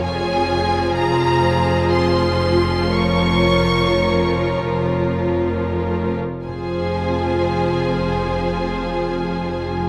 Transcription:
Already playing: C#5
0.03 F1 F2 F3 F4 G#4 G#5
0.95 C5 A#5
1.94 C6
2.95 A#4 C#5 C#6
6.44 F1 F2 F3 F4 G#4 C5 G#5

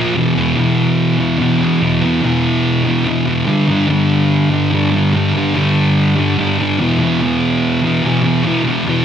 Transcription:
Already playing: A#2 F3 A#3
0.14 E2 B2 E3
0.35 B2 E3
0.55 E2 B2 E3
1.18 B2 E3
1.39 E2 B2
1.43 E3
1.60 E3
1.64 B2
1.81 E2 B2 E3
2.02 B2 E3
2.23 E2 B2 E3
2.84 B2 E3
3.05 E2 B2 E3
3.26 B2 E3
3.46 G2 D3 G3
3.68 D3 G3
3.88 G2 D3
3.92 G3
4.50 D3 G3
4.71 G2 D3 G3
4.92 G3
4.96 D3
5.13 G2 D3 G3
5.33 G3
5.38 D3
5.54 G2 D3 G3
6.16 D3 G3
6.37 G2 D3 G3
6.58 D3 G3
6.79 E2 B2 E3
7.00 E3
7.04 B2
7.20 E2 B2 E3
7.83 B2 E3
8.04 E2 B2 E3
8.23 B2 E3
8.43 E2 B2 E3
8.65 B2 E3
8.85 E2 B2 E3

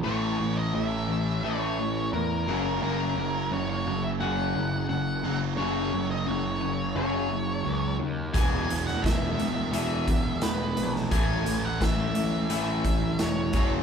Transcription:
0.03 A1 A2 E3 A3 C#5
0.08 A3 C#4 E4
0.38 A1 A2 E3
0.56 D#5
0.73 A1 A2 E3 E5
1.08 A2 E3
1.43 A1 A2 E3 A3 C#5
1.78 A2 E3
2.13 E2 A2 E3 A#4
2.47 F#1 F#2 C#3 F#3 A#3 C#4 F#4
2.83 F#1 F#2 C#3 F#3 A#4
3.16 F#1 F#2 C#3
3.51 F#1 F#2 C#3 C#5
3.70 C#5
3.86 F#1 F#2 C#3
4.04 E5
4.20 F#1 F#2 C#3 F#3 F#5
4.55 F#1 F#2 C#3
4.88 F#1 F#2 C#3 F#5
5.23 F#1 F#2 C#3 F#3 A#3 C#4 F#4
5.57 F#1 F#2 C#3 F#3 C#5
5.92 F#1 F#2 C#3
6.11 D#5
6.26 F#1 F#2 C#3 C#5
6.61 F#2 C#3
6.95 F#1 F#2 C#3 F#3 C#5
7.29 F#2 C#3
7.64 C#2 F#2 C#3
7.99 D#2 F#2 C#3
8.34 E1 E2 B2 E3 G#3 B3 E4 G#5, kick, closed hi-hat
8.68 E1 E2 B2, closed hi-hat
8.87 F#5, snare
9.02 E1 E2 B2 E5, kick, snare, closed hi-hat
9.38 E1 E2 B2, closed hi-hat
9.72 E1 E2 B2 E3 E5, closed hi-hat
10.07 E1 E2 B2, kick, closed hi-hat
10.41 E1 E2 B2 B4, snare, closed hi-hat
10.77 A#1 E2 B2, closed hi-hat
10.96 snare
11.11 A1 A2 E3 A3 C#4 E4 G#5, kick, closed hi-hat
11.46 A1 A2 E3, closed hi-hat
11.66 F#5
11.80 A1 A2 E3 E5, kick, snare, closed hi-hat
12.15 A2 E3, closed hi-hat
12.49 A1 A2 E3 A3 E5, closed hi-hat
12.84 A2 E3, kick, closed hi-hat
13.19 E1 A2 E3 C#5, snare, closed hi-hat
13.53 F#1 F#2 C#3 F#3 A#3 C#4, kick, closed hi-hat
13.57 F#4

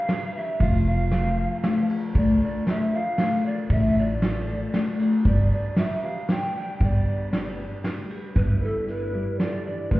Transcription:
Already playing: F5
0.08 G3 D4 G4 B4, snare, ride
0.33 D4 G4 B4 E5
0.59 F1 F3 A3 C4 F4 A4 F5, kick, ride
0.86 F5
1.11 A3 C4 F4 A4, snare, ride
1.63 A3 C4 F4 A4, snare, ride
1.89 ride
2.15 D2 D3 A3 D4 F4 A4 D5, kick, ride
2.44 D5
2.66 A3 D4 F4 A4 E5, snare, ride
2.93 D4 F4 A4 F5
3.18 A3 D4 F4 A4, snare, ride
3.46 D5
3.70 A1 D3 A3 D4 F4 A4 E5, kick, ride
3.98 D5
4.22 A3 D4 F4 A4, snare, ride
4.74 A3 D4 F4 A4, snare, ride
4.99 D4 F4 A4, ride
5.24 G1 G3 D4 G4 B4 D5, kick, ride
5.51 D5
5.76 G3 D4 G4 B4 E5, snare, ride
6.02 D4 G4 B4 F5
6.28 G3 D4 G4 B4 G5, snare, ride
6.56 G5
6.80 G1 G3 D4 G4 B4, kick, ride
6.84 D5
7.31 G3 D4 G4 B4, snare, ride
7.58 D4 G4 B4
7.83 G3 D4 G4 B4, snare, ride
8.10 ride
8.35 G1 G2 G3 D4 E4 B4, kick, closed hi-hat
8.63 E4 A4
8.86 G3 D4 E4 B4, closed hi-hat
9.13 G3 D4 E4 B4
9.39 D3 G3 D4 E4 B4 D5, snare, closed hi-hat
9.65 E3 D4 E4 B4 D5
9.91 F1 F3 A3 D4 A4 B4 C5, kick, closed hi-hat

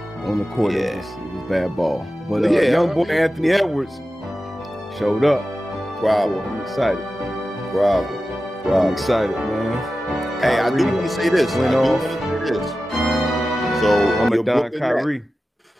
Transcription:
Already playing: A1 A2 E4 F#4 A4 F#5 C6
0.15 A#1 A#2 E4 G#4 F#5 C#6
0.53 E4 F#4
0.91 B1 B2 D#4 F#4 A5 C6
1.34 D#4 A4
1.74 E1 E2 E4 G5 B5
2.20 B3
2.62 G4
3.03 E5
3.44 G4
3.82 C4 E4 C6
4.20 G1 G2 G3 B3 D4 B4 D5 B5 D6
4.59 G1 G2 A3 D4 B4 A5
4.96 G1 G2 G3 B3 D4 B4 G5
5.01 G4
5.34 G1 G2 D4 B4 E5
5.70 G1 G2 A3 D4 B4 D5 A5
5.74 B3 D4 G4
6.07 G1 G2 D4 B4 C5
6.44 B1 B2 G3 D4 B4 G5
6.81 B1 B2 D4 B4
7.19 B1 B2 B3 D4 G4 B4
7.56 B1 B2 D4 B4
7.92 B1 B2 F#3 B3 D4 G4 B4 F#5
8.28 B1 B2 G3 D4 B4 G5
8.63 D2 D3 F#3 D4 A4 D5 F#5 D6
8.98 D2 D3 E3 D4 A4 E5
9.34 D2 D3 A3 D4 F#4 A4 B4 D5
9.72 D2 D3 D4 A4
10.05 D2 D3 F#3 D4 A4 F#5
10.09 A3 F#4
10.44 D2 D3 D4 A4
10.80 F#1 F#2 E3 A3 D4 A4 E5
11.15 F#1 F#2 D4 A4
11.49 F#1 F#2 A3 D4 A4 B4
11.85 F#1 F#2 D4 A4
12.20 F#1 F#2 D3 A3 D4 A4 D5
12.57 F#1 F#2 D4 A4 D5
12.92 D#2 D#3 B3 C4 F#4 B4 D#5 C6 F#6
13.26 B3 B5
13.30 F#4 B4
13.61 D#2 F#3 F#4 B4 A5
13.65 A3
13.98 F#4 B4 C5

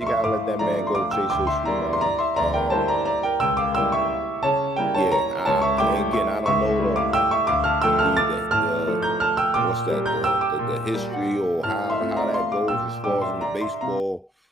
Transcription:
Already playing: F3 A3 D4
0.07 E5 C#6
0.24 A2 F5 D6
0.59 F3 A3 D4 D5 A#5
0.87 C6
0.95 F5 D6
1.11 G5 E6
1.30 D2 G5 D6
1.47 E5 C6
1.65 G3 A#3 E4 D5 A#5
1.93 C6
2.01 D5 A#5
2.19 E5 C6
2.36 D2 D5 A#5
2.54 A#4 G5
2.70 G3 A#3 E4 C5 A5
2.88 D5 A#5
3.05 D5 A#5
3.23 A#4 G5
3.40 C#2 G5 E6
3.57 F5 D6
3.75 G3 A#3 E4 G5 E6
3.92 E5 C#6
4.43 C#3 C#5 A5
4.76 G3 A#3 E4 A#4 G5
4.95 C#5 A5
5.12 C#5 A#5
5.46 C#2 C#5 A5
5.62 E5 C#6
5.78 G3 A3 E4 G5 D6
6.13 E5 C#6
6.46 C#2 E5 C#6
6.79 G3 A3 E4
6.96 F5 D6
7.13 G5 E6
7.31 E5 C#6
7.47 D2 F5 D6
7.64 A5 F6
7.82 F3 A3 A4 G5 E6
7.99 A5 F6
8.17 D6 A6
8.51 A2 A5 F6
8.87 F3 A3 A4
9.02 A#5 G6
9.20 A5 F6
9.37 G5 E6
9.54 A#2 G5 D6
9.90 G3 A#3 G4
10.06 A#5 G6
10.24 G5 E6
10.41 G5 D6
10.59 A#2
10.94 G3 A#3 G4
11.63 A2 A5 F6
11.90 E5 C6
12.00 A3 C4 F4
12.17 D5 A#5
12.34 F5 C6
12.52 F5 D6
12.68 A#2 G5 E6
13.04 G3 D4 G4 G5 D6
13.22 E5 C6
13.41 D5 A#5
13.61 E5 C6
13.81 C3 F5 A#5

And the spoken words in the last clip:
You gotta let that man go chase history, man. Um yeah, I, and again, I don't know the the the, the what's that the, the the history or how how that goes as far as in the baseball